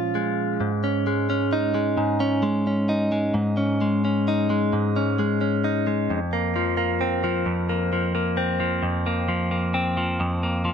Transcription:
Already playing: A#2 F3 G#3 C#4 F4
0.15 G#3
0.60 G#2
0.84 C#4
1.07 G#3
1.30 C#4
1.53 D#4
1.75 G#3
1.97 G#2
2.20 C#4
2.43 G#3
2.67 C#4
2.89 D#4
3.12 G#3
3.34 G#2
3.57 C#4
3.81 G#3
4.05 C#4
4.28 D#4
4.50 G#3
4.73 G#2
4.96 C#4
5.19 G#3
5.41 C#4
5.64 D#4
5.87 G#3
6.10 F2
6.33 A#3
6.56 F3
6.77 A#3
7.01 C4
7.24 F3
7.46 F2
7.69 A#3
7.93 F3
8.15 A#3
8.37 C4
8.60 F3
8.82 F2
9.06 A#3
9.28 F3
9.51 A#3
9.74 C4
9.97 F3
10.20 F2
10.43 A#3
10.65 F3

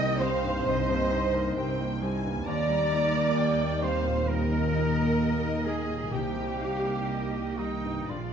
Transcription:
Already playing: C2 C3 G3 A#3 C4 D#4 G4 A#4 D#5 G5
0.00 A#3 C4
0.19 G3 C4 D#4 C5 F5
0.43 G2 A#3 C4
0.65 C2 C3 G3 C4 D#4 D#5
0.89 G2 A#3 C4
1.11 C4 D#4
1.34 A#3 C4 D#4 A#4
1.56 C2 C4 D#4 G4 A#4 G5
1.80 A#3 C4 D#4
2.02 G3 C4 D#4 G#5
2.25 G2 A#3 C4
2.46 D#2 D#3 A#3 D#4 D5 A#5
2.69 G3
2.91 D#4
3.14 A#4
3.37 G4 G5
3.60 D#4 D#5
3.82 G3 C4 A#4 C5 F5
4.05 A#2 D#4
4.28 D#3 G3 A#3 D#4 A#4 D#5
4.52 A#2
4.75 D#4
4.98 A#4
5.22 G4
5.43 D#4 D#5
5.64 G#3 A#3 G#4 A#4
5.89 A#2 D#4
6.11 C2 C3 G3 A#3 D#4 G4 G5
6.35 G3 C4
6.59 G3 D#4 F5
6.83 D#4 A#4
7.08 G4 A#4 D#5
7.33 D#4 G4
7.57 D#3 G3 D#4 G5
7.84 G2 G3
8.09 A#1 A#2 F3 G#3 D4 F4 D5

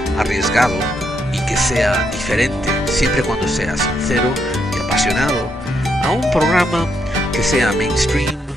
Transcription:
0.06 D2 D3 F#4
0.26 A4
0.42 E3 A3 F#4 B4 D5 F#5
0.62 D5
0.80 D3 A3 F#4 C5 D5 F#5
1.01 D5
1.18 C2 C3
1.38 G5
1.55 B2 C4 E4 C5 F#5 G5
1.76 D#5
1.92 A2 C4 E4 C5 E5 G5
2.12 C5
2.30 G1 G2 D5
2.67 D3 G3 B3 G4 D5 G5
2.86 B3 G4 A#4
3.04 D3 G3 B3 G4 B4 D5 G5
3.23 B3 G4 A4
3.42 D2 D3
3.79 D3 A3 D4 F#4 D5 F#5
4.16 D3 A3 D4 F#4 D5 F#5
4.36 A#4
4.53 G1 G2 B4
4.72 D5
4.90 A2 B3 G4 D5 F#5 G5
5.10 E5
5.28 B2 B3 G4 D5 G5
5.66 C2 C3
5.85 G5
6.02 B1 B2 C4 E4 C5 F#5 G5
6.22 D#5
6.40 A1 A2 C4 E4 C5 E5 G5
6.60 C5
6.78 G1 G2 D5
7.14 D3 G3 B3 G4 D5 G5
7.33 A#4
7.52 D3 G3 B3 G4 B4 D5 G5
7.72 A4
7.90 C2 C3 G4
8.09 B4
8.26 E3 G3 C4 E4 C5 G5

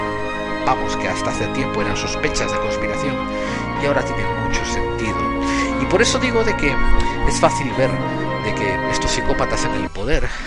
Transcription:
Already playing: G#2 D#3 C4 D#4 G#4 C5 D#5 C6
0.20 G#1 G#2 C4 G#4 G#5 D#6
0.48 D#4 C5 D#5 C6
0.75 C4 G#5 D#6
1.03 D#4 C5 D#5 C6
1.29 D#3 G#4 G#5 D#6
1.34 G#1 G#2 G#3 C4 G#5
1.58 D#4 C5 D#5 C6
1.84 G#4 G#5 D#6
1.89 C4
2.12 D#4 C5 D#5 C6
2.38 G#1 G#2 C4 G#4 C5 G#5 C6 D#6
2.43 C4
2.65 D#4 C5 D#5 C6
2.92 D#3 C4 G#5 D#6
3.19 C4 C5 C6
3.23 D#4 D#5
3.45 A#1 A#2 A#3 A#4 F5 A#5 C#6
3.49 A#3
3.73 F3 C#4 A#4 C#5 A#5
3.99 A#3 C#4 C#5 F5 C#6
4.26 C#4 F4 A#4 C#5 A#5
4.54 A#1 A#2 A#3 F4 A#4 F5 C#6
4.80 C#4 A#4 C#5 A#5
5.06 A#3 C#4 C#5 F5 C#6
5.33 C#4 A#4 C#5 A#5
5.58 A#1 F2 A#2 C5 F5 C6 C#6
5.63 A#3
5.85 C#4 A#4 C#5 A#5
6.12 A#3 A#4 C#5 F5 A#5 C#6
6.39 C#4 A#4 C#5 A#5
6.66 A#1 A#2 A#3 F4 A#4 F5 C#6
6.93 C#4 F4 A#4 C#5 A#5
7.19 A#3 C#4 F5 C#6
7.45 F3 C#4 A#4 C#5 A#5
7.72 C2 C3 D#3 C4 D#4 D#5 C6
7.98 G3 D#4 A#4 C5 A#5
8.25 C4 C5 D#5 C6
8.52 D#4 A#4 C5 A#5
8.79 C2 C3 C4 D#4 A#4 D#5 C6
9.06 D#4 A#4 C5 A#5
9.32 C4 D#5 C6
9.59 D#4 A#4 C5 A#5

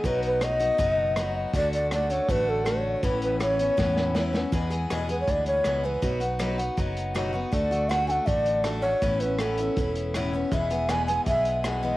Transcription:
0.04 B1 B2 F#3 B3 D#4 F#4 B4, kick, closed hi-hat
0.23 B4, closed hi-hat
0.41 F#3 B3 D#4 F#4 D#5, cross-stick, closed hi-hat
0.60 B3 D#4 F#4, closed hi-hat
0.78 F#1 B2 F#3 B3 D#4 F#4, kick, closed hi-hat
1.16 F#3 B3 D#4 F#4, cross-stick, closed hi-hat
1.53 D2 D3 A3 D4 F#4 D5, kick, closed hi-hat
1.73 D5, closed hi-hat
1.91 D3 A3 D4 F#4 D5, cross-stick, closed hi-hat
2.10 A3 D4 F#4 C#5, closed hi-hat
2.29 A1 D3 A3 D4 F#4 B4, kick, closed hi-hat
2.49 A4
2.65 D3 A3 D4 F#4 C#5, cross-stick, closed hi-hat
3.03 A1 A2 E3 B3 C#4 E4 B4, kick, closed hi-hat
3.22 B4, closed hi-hat
3.40 E3 B3 C#4 E4 C#5, cross-stick, closed hi-hat
3.59 B3 C#4 E4, closed hi-hat
3.77 E2 A2 E3 B3 C#4 E4, kick, snare
3.97 snare
4.15 E3 B3 C#4 E4, snare
4.33 B3 C#4 E4, snare
4.52 E2 B2 E3 G#3 B3 G#4, kick, closed hi-hat
4.70 E3 G#3 B3 G#4, closed hi-hat
4.90 E2 B2 E3 G#3 B3 G#4, cross-stick, closed hi-hat
5.09 E3 G#3 B3 G#4 B4, closed hi-hat
5.20 C#5
5.27 D2 E3 G#3 B3 G#4 D5, kick, closed hi-hat
5.46 C#5, closed hi-hat
5.64 C#2 E2 B2 E3 G#3 B3 G#4, cross-stick, closed hi-hat
5.83 E3 G#3 B3 G#4 B4
6.02 B1 B2 F#3 B3 D#4 F#4, kick, closed hi-hat
6.20 B3 D#4 F#4, closed hi-hat
6.39 B2 F#3 B3 D#4 F#4, cross-stick, closed hi-hat
6.58 B3 D#4 F#4, closed hi-hat
6.77 F#1 F#3 B3 D#4 F#4, kick, closed hi-hat
6.97 closed hi-hat
7.15 B2 F#3 B3 D#4 F#4, cross-stick, closed hi-hat
7.33 B3 D#4 F#4
7.51 D2 D3 A3 D4 F#4 D5, kick, closed hi-hat
7.71 A3 D4 F#4, closed hi-hat
7.89 D3 A3 D4 F#4 F#5, cross-stick, closed hi-hat
8.07 A3 D4 F#4 G#5, closed hi-hat
8.11 F#5
8.26 A1 D3 A3 D4 F#4 D5, kick, closed hi-hat
8.46 closed hi-hat
8.64 D3 A3 D4 F#4, cross-stick, closed hi-hat
8.82 A3 D4 F#4 C#5
9.02 A1 A2 E3 B3 C#4 E4, kick, closed hi-hat
9.20 B3 C#4 E4 B4, closed hi-hat
9.39 A2 E3 B3 C#4 E4 A4, cross-stick, closed hi-hat
9.58 B3 C#4 E4, closed hi-hat
9.77 E1 E3 B3 C#4 E4, kick, closed hi-hat
9.96 closed hi-hat
10.14 A2 E3 B3 C#4 E4, cross-stick, closed hi-hat
10.33 B3 C#4 E4
10.52 E1 E2 B2 E3 G#3 B3 G#4 E5, kick, closed hi-hat
10.70 E3 G#3 B3 G#4, closed hi-hat
10.89 E2 B2 E3 G#3 B3 G#4 G#5, cross-stick, closed hi-hat
11.07 E3 G#3 B3 G#4 G#5, closed hi-hat
11.26 B1 E3 G#3 B3 G#4 E5, kick, closed hi-hat
11.45 closed hi-hat
11.64 E2 B2 E3 G#3 B3 G#4, cross-stick, closed hi-hat
11.83 E3 G#3 B3 G#4 D#5

